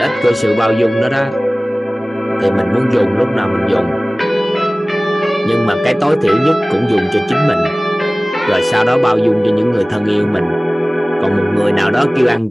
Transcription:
0.03 A2 B3 C#4 E4 G4 C#5
1.37 B4
4.19 E3 F#3 G#3 D4 G#4 B4
4.56 E5
4.90 D5
5.23 D5
6.29 E5
6.63 G5
6.98 G5
7.32 E5
7.66 D5
8.00 C5
8.31 E3 B3 D4 F#4 G#4 B4

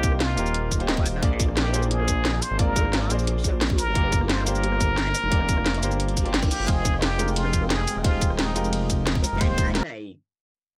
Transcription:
Already playing: C2 A#3 D#4 F4 G4 A#4 C5
0.03 kick, closed hi-hat, cabasa
0.12 cross-stick
0.20 F4, snare, closed hi-hat
0.36 D#1 A#3 D#4 F4 G4 A#4, closed hi-hat, cabasa
0.46 cabasa
0.54 D#1, closed hi-hat
0.71 kick, closed hi-hat, cabasa
0.79 A#3 D#4 F4 G4 C5, closed hi-hat
0.88 A#3 D#4 F4 G4 D#5, snare, closed hi-hat
0.97 kick
1.06 open hi-hat, cabasa
1.21 A#1 A#3 D4 F4 G#4 D5, kick, closed hi-hat
1.40 kick, closed hi-hat, cabasa
1.48 cross-stick
1.57 G4, snare, closed hi-hat
1.72 A#3 D4 F4 G#4 C5, closed hi-hat, cabasa
1.82 cabasa
1.91 G#4, closed hi-hat
2.00 cross-stick
2.08 kick, closed hi-hat, cabasa
2.25 snare, closed hi-hat
2.42 C5, open hi-hat, cabasa
2.51 G#1
2.58 A#3 D4 F4 G#4 A#4 D5, kick, closed hi-hat
2.76 kick, closed hi-hat, cabasa
2.85 cross-stick
2.93 snare, closed hi-hat
3.09 A#1 A#3 D4 F4 G#4 C5, closed hi-hat, cabasa
3.19 cabasa
3.27 closed hi-hat
3.44 kick, closed hi-hat, cabasa
3.61 snare, closed hi-hat
3.70 kick
3.78 A#4, open hi-hat, cabasa
3.87 G1
3.94 G1 A#3 D4 F4 G4 D5, kick, closed hi-hat
4.12 kick, closed hi-hat, cabasa
4.21 cross-stick
4.29 C5, snare, closed hi-hat
4.45 A#3 D4 F4 G4 A#4 C5, closed hi-hat, cabasa
4.55 cabasa
4.64 closed hi-hat
4.72 cross-stick
4.81 kick, closed hi-hat, cabasa
4.98 snare, closed hi-hat
5.15 open hi-hat, cabasa
5.23 F1
5.30 A#3 D4 F4 G4 D5, kick, closed hi-hat
5.49 kick, closed hi-hat, cabasa
5.57 cross-stick
5.66 snare, closed hi-hat
5.74 closed hi-hat
5.81 G1 A#3 D4 F4 G4 C5, closed hi-hat, cabasa
5.91 cabasa
6.00 closed hi-hat, reverse cymbal
6.08 closed hi-hat
6.17 kick, closed hi-hat, cabasa
6.25 A#3 D4 F4 G4 D5, closed hi-hat
6.33 A#3 D4 F4 G4 F5, snare, closed hi-hat
6.43 kick, cross-stick, cabasa
6.50 G4, open hi-hat, cabasa
6.60 G1
6.66 F1 G#3 D#4 F4 G#4 C5 G5 D#6, kick, closed hi-hat, ride
6.85 kick, closed hi-hat, ride, cabasa
6.94 cross-stick
7.02 G4, snare, closed hi-hat, ride
7.17 G#3 D#4 F4 A#4 G5, closed hi-hat, ride, cabasa
7.28 cabasa
7.36 F4, closed hi-hat, ride
7.45 cross-stick
7.53 kick, closed hi-hat, ride, cabasa
7.70 G#4, snare, closed hi-hat, ride
7.87 open hi-hat, ride, cabasa
7.96 D#1
8.03 G#3 D#4 F4 G4 C5, kick, closed hi-hat, ride
8.21 kick, closed hi-hat, ride, cabasa
8.30 cross-stick
8.39 D#4, snare, closed hi-hat, ride
8.54 F1 G#3 D#4 F4 G4 A#4, closed hi-hat, ride, cabasa
8.64 cabasa
8.73 closed hi-hat, ride
8.90 kick, closed hi-hat, ride, cabasa
9.07 snare, closed hi-hat, ride
9.15 kick
9.24 A#4, open hi-hat, ride, cabasa
9.32 F1
9.39 D#1 A#3 D#4 F4 G4 C5 F5, kick, closed hi-hat, ride
9.58 kick, closed hi-hat, ride, cabasa
9.67 cross-stick
9.75 A#4, snare, closed hi-hat, ride

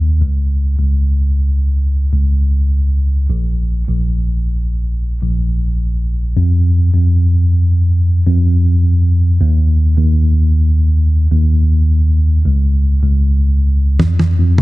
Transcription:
Already playing: D#2
0.21 C#2
0.79 C#2
2.14 C#2
3.30 A#1
3.87 A#1
5.22 A#1
6.37 F2
6.94 F2
8.27 F2
9.41 D#2
9.97 D#2
11.31 D#2
12.45 C#2
13.03 C#2
14.00 F2, high tom
14.19 high tom
14.38 F2

